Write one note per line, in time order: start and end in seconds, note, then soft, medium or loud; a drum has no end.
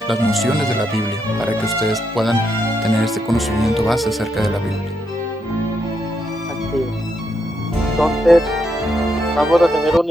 0.00 0.21 A#3 medium
0.00 0.21 D5 loud
0.21 0.50 G#1 medium
0.21 0.50 G#2 medium
0.21 0.91 C#4 medium
0.21 0.38 F5 loud
0.38 0.56 E5 loud
0.55 0.73 F5 loud
0.55 0.64 B5 medium
0.73 0.91 E5 loud
0.90 1.24 B3 medium
0.90 1.24 D5 loud
0.90 0.99 B5 medium
1.24 1.52 A1 medium
1.24 1.72 A2 medium
1.24 1.52 A2 medium
1.24 1.57 C#4 medium
1.24 1.58 C#5 loud
1.58 1.93 A3 medium
1.58 1.94 F5 loud
1.58 1.66 G5 medium
1.94 2.27 C#4 medium
1.94 2.28 E5 loud
1.94 2.02 G5 medium
2.28 2.57 A1 medium
2.28 2.57 A2 loud
2.28 2.63 E4 medium
2.28 2.44 G5 loud
2.45 2.98 F5 loud
2.63 3.31 C#4 loud
2.63 2.71 G5 medium
2.98 3.32 E4 loud
2.98 3.06 G5 medium
3.32 3.60 D2 medium
3.32 3.80 D3 medium
3.32 3.60 D3 loud
3.32 4.00 D4 medium
3.32 3.66 F4 medium
3.66 4.01 A#4 loud
3.66 3.74 D6 medium
4.02 4.69 D4 medium
4.02 4.35 A4 medium
4.02 4.10 D6 medium
4.35 4.64 G1 medium
4.35 4.64 G2 medium
4.35 4.51 C5 loud
4.52 4.89 A#4 medium
4.70 5.07 A#3 medium
4.70 4.78 E6 medium
4.88 5.07 A4 medium
5.07 5.43 C4 medium
5.07 5.43 G4 medium
5.07 5.15 E6 medium
5.44 5.76 A1 medium
5.44 5.50 A2 soft
5.44 5.76 A2 medium
5.44 7.51 C#4 medium
5.44 5.82 F4 medium
5.51 5.58 A2 soft
5.68 5.74 A2 soft
5.82 5.91 A2 soft
5.82 7.36 E4 medium
5.82 6.20 A5 medium
5.92 6.00 A2 soft
6.01 6.08 A2 soft
6.10 6.16 A2 soft
6.18 6.25 A2 soft
6.22 6.60 D6 medium
6.26 6.33 A2 medium
6.34 6.41 A2 medium
6.42 6.48 A2 medium
6.50 6.56 A2 medium
6.57 6.90 A1 medium
6.57 6.63 A2 medium
6.57 6.90 A2 medium
6.57 6.97 C#6 medium
6.64 6.71 A2 medium
6.72 6.78 A2 medium
6.79 6.85 A2 medium
6.86 6.94 A2 medium
6.95 7.02 A2 medium
6.95 7.16 E6 medium
7.03 7.10 A2 medium
7.11 7.18 A2 medium
7.16 7.26 A2 medium
7.16 7.73 C#6 medium
7.27 7.34 A2 medium
7.35 7.42 A2 medium
7.43 7.50 A2 medium
7.51 7.57 A2 medium
7.58 7.66 A2 loud
7.72 8.03 D2 medium
7.72 9.86 D3 medium
7.72 9.86 F3 medium
7.72 9.86 A3 medium
7.72 9.85 D4 medium
7.72 8.24 F4 medium
7.72 9.85 A4 medium
7.72 8.29 A4 medium
7.72 9.86 D5 medium
7.72 8.24 F5 loud
7.72 concert bass drum medium
7.72 crash medium
8.09 8.17 A3 medium
8.09 8.17 D4 medium
8.27 8.46 A4 medium
8.27 8.48 C5 medium
8.27 8.46 A5 loud
8.46 8.54 A3 medium
8.46 8.54 D4 medium
8.46 8.64 G4 medium
8.46 8.64 A#4 medium
8.46 8.64 G5 loud
8.64 8.81 E4 medium
8.64 8.82 E4 medium
8.64 8.84 G4 medium
8.64 8.82 E5 loud
8.81 9.11 D2 medium
8.81 9.17 F4 medium
8.81 9.18 F4 medium
8.81 9.17 A4 medium
8.81 9.18 F5 loud
9.17 9.26 A3 medium
9.17 9.26 D4 medium
9.17 9.36 A4 loud
9.17 9.37 A4 medium
9.17 9.38 C5 loud
9.17 9.37 A5 loud
9.36 9.55 G4 medium
9.36 9.44 G4 medium
9.36 9.57 A#4 medium
9.36 9.55 G5 loud
9.55 9.64 A3 medium
9.55 9.64 D4 medium
9.55 9.89 A4 medium
9.55 9.90 A4 medium
9.55 9.90 D5 medium
9.55 9.91 A5 loud
9.89 9.97 G1 medium
9.89 9.97 G2 medium
9.89 9.97 F3 medium
9.89 9.97 A#3 medium
9.89 9.97 D4 medium
9.89 9.97 G4 medium
9.89 9.97 A#4 loud
9.89 9.97 A#4 medium
9.89 9.97 D5 medium
9.89 9.97 D5 loud
9.89 9.97 A#5 loud